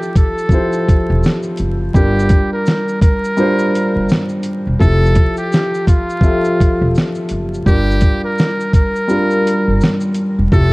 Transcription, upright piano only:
0.00 0.51 F3 medium
0.00 0.52 E4 medium
0.00 0.53 G4 medium
0.00 1.97 A4 medium
0.51 1.50 F3 medium
0.51 1.51 E4 medium
0.51 1.51 G4 medium
0.51 1.52 C5 medium
1.94 2.93 G3 medium
1.94 2.93 D4 medium
1.94 2.94 F4 medium
1.94 2.94 A#4 medium
3.37 4.36 G3 medium
3.37 4.36 D4 medium
3.37 4.37 F4 medium
3.37 4.37 C5 medium
4.79 5.79 F3 medium
4.79 5.79 E4 medium
4.79 5.79 G4 medium
4.79 5.80 A4 medium
6.22 7.21 F3 medium
6.22 7.22 G4 medium
6.22 7.23 A4 medium
6.22 7.22 E5 medium
7.66 8.65 G3 medium
7.66 8.65 D4 medium
7.66 8.65 F4 medium
7.66 8.66 A#4 medium
9.08 10.07 G3 medium
9.08 10.08 D4 medium
9.08 10.08 F4 medium
9.08 10.09 A#4 medium
10.52 10.73 F3 medium
10.52 10.73 E4 medium
10.52 10.73 G4 medium
10.52 10.73 A4 medium

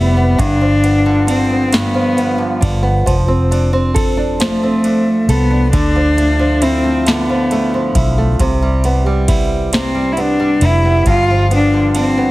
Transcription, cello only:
0.00 0.40 B3 medium
0.39 1.28 D4 loud
1.30 1.77 C4 medium
1.76 2.74 B3 medium
4.41 5.32 A3 medium
5.30 5.73 B3 medium
5.73 6.65 D4 loud
6.63 7.09 C4 medium
7.08 8.07 B3 medium
9.75 10.14 C4 medium
10.12 10.22 E4 medium
10.20 10.68 D4 medium
10.66 11.08 E4 medium
11.10 11.50 F4 loud
11.56 11.95 D4 medium
11.99 12.31 C4 medium

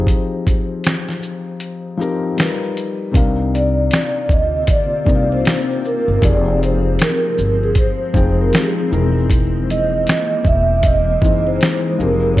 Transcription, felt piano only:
0.00 1.13 F3 medium
0.00 1.14 C4 medium
0.00 1.14 D#4 medium
0.00 1.15 G4 medium
0.00 1.15 G#4 medium
1.97 2.37 F3 medium
1.97 2.37 C4 medium
1.97 2.36 D#4 medium
1.97 2.38 G4 medium
1.97 2.38 A#4 medium
2.36 3.10 G3 medium
2.36 3.10 D#4 medium
2.36 3.11 F4 medium
2.36 3.11 A#4 medium
2.36 3.12 B4 medium
3.11 4.58 C3 medium
3.11 4.59 C4 medium
3.11 4.59 D4 medium
3.11 4.60 D#4 medium
3.11 4.60 A#4 medium
3.15 4.60 F5 medium
5.05 6.15 C3 medium
5.05 6.15 C4 medium
5.05 6.16 D4 medium
5.05 6.16 D#4 medium
5.05 6.16 A#4 medium
5.05 5.15 D#5 medium
5.15 6.20 F5 medium
6.21 7.67 F3 medium
6.21 7.68 C4 medium
6.21 7.68 D#4 medium
6.21 7.69 G4 medium
6.21 7.69 G#4 medium
8.14 8.91 F3 medium
8.14 8.89 C4 medium
8.14 8.90 D#4 medium
8.14 8.91 G#4 medium
8.14 8.92 G5 medium
8.90 10.36 E3 medium
8.90 10.36 C4 medium
8.90 10.37 D#4 medium
8.90 10.37 G#4 medium
8.90 10.38 A#4 medium
11.21 11.99 E3 medium
11.21 11.97 C4 medium
11.21 11.98 D#4 medium
11.21 12.00 G#4 medium
11.21 12.00 C5 medium
11.98 12.40 F3 medium
11.98 12.40 C4 medium
11.98 12.40 D#4 medium
11.98 12.40 G4 medium
11.98 12.40 G#4 medium

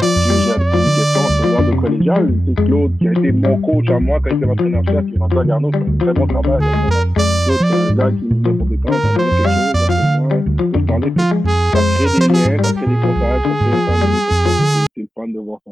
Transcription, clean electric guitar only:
0.02 0.22 F3 medium
0.30 0.51 G3 medium
0.74 0.94 F3 medium
1.15 1.36 G3 medium
1.44 1.55 F3 medium
1.59 1.69 D3 medium
1.73 1.84 C3 medium
1.87 2.08 D3 medium
2.16 2.37 G#3 medium
2.58 2.79 G#3 medium
3.16 3.37 F3 medium
3.45 3.65 G3 medium
3.88 4.09 F3 medium
4.31 4.51 D3 medium
4.59 4.80 F3 medium
4.87 5.08 G3 medium
5.32 5.52 F3 medium
5.74 5.94 G3 medium
6.01 6.12 F3 medium
6.16 6.26 D3 medium
6.30 6.41 C3 medium
6.45 6.66 D3 medium
6.73 6.94 G#3 medium
7.16 7.37 G#3 medium
7.73 7.94 F3 medium
8.01 8.22 G3 medium
8.45 8.66 F3 medium
8.88 9.09 D3 medium
9.16 9.37 F3 medium
9.45 9.65 G3 medium
9.89 10.09 F3 medium
10.31 10.52 G3 medium
10.59 10.70 F3 medium
10.74 10.84 D3 medium
10.89 10.99 C3 medium
11.03 11.24 D3 medium
11.31 11.52 G#3 medium
11.73 11.94 G#3 medium
12.30 12.51 F3 medium
12.59 12.80 G3 medium
13.03 13.24 F3 medium
13.45 13.66 D3 medium
13.73 13.94 F3 medium
14.01 14.23 G3 medium
14.46 14.67 F3 medium

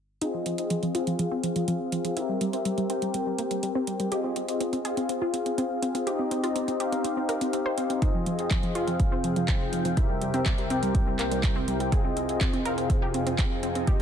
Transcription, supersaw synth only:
0.22 0.55 C4 medium
0.22 0.55 F4 medium
0.22 0.55 G#4 medium
0.22 0.55 D#5 medium
0.58 0.92 C4 medium
0.58 0.92 F4 medium
0.58 0.92 G#4 medium
0.58 0.92 D#5 medium
0.95 2.14 C4 medium
0.95 2.14 F4 medium
0.95 2.14 G#4 medium
0.95 2.14 F5 loud
2.17 2.50 C4 medium
2.17 2.50 G4 medium
2.17 2.50 A#4 medium
2.17 2.50 E5 medium
2.53 2.87 C4 medium
2.53 2.87 G4 medium
2.53 2.87 A#4 medium
2.53 2.87 E5 medium
2.90 4.09 C4 medium
2.90 4.09 G4 medium
2.90 4.09 A#4 medium
2.90 4.09 G5 loud
4.12 4.46 C4 medium
4.12 4.46 F4 medium
4.12 4.46 G#4 medium
4.12 4.46 D#5 medium
4.48 4.82 C4 medium
4.48 4.82 F4 medium
4.48 4.82 G#4 medium
4.48 4.82 D#5 medium
4.85 6.04 C4 medium
4.85 6.04 F4 medium
4.85 6.04 G#4 medium
4.85 6.04 F5 loud
6.07 6.41 C4 medium
6.07 6.41 D#4 medium
6.07 6.41 G4 medium
6.07 6.41 D#5 medium
6.44 6.77 C4 medium
6.44 6.77 D#4 medium
6.44 6.77 G4 medium
6.44 6.77 D#5 medium
6.80 7.99 C4 medium
6.80 7.99 D#4 medium
6.80 7.99 G4 medium
6.80 7.99 F5 loud
8.02 8.36 C4 medium
8.02 8.36 F4 medium
8.02 8.36 G#4 medium
8.02 8.36 D#5 medium
8.39 8.72 C4 medium
8.39 8.72 F4 medium
8.39 8.72 G#4 medium
8.39 8.72 D#5 medium
8.75 9.94 C4 medium
8.75 9.94 F4 medium
8.75 9.94 G#4 medium
8.75 9.94 F5 loud
9.97 10.31 C4 medium
9.97 10.31 G4 medium
9.97 10.31 A#4 medium
9.97 10.31 E5 medium
10.34 10.67 C4 medium
10.34 10.67 G4 medium
10.34 10.67 A#4 medium
10.34 10.67 E5 medium
10.70 11.89 C4 medium
10.70 11.89 G4 medium
10.70 11.89 A#4 medium
10.70 11.89 G5 loud
11.92 12.26 C4 medium
11.92 12.26 F4 medium
11.92 12.26 G#4 medium
11.92 12.26 D#5 medium
12.29 12.63 C4 medium
12.29 12.63 F4 medium
12.29 12.63 G#4 medium
12.29 12.63 D#5 medium
12.65 13.84 C4 medium
12.65 13.84 F4 medium
12.65 13.84 G#4 medium
12.65 13.84 F5 loud
13.87 14.02 C4 medium
13.87 14.02 D#4 medium
13.87 14.02 G4 medium
13.87 14.02 D#5 medium

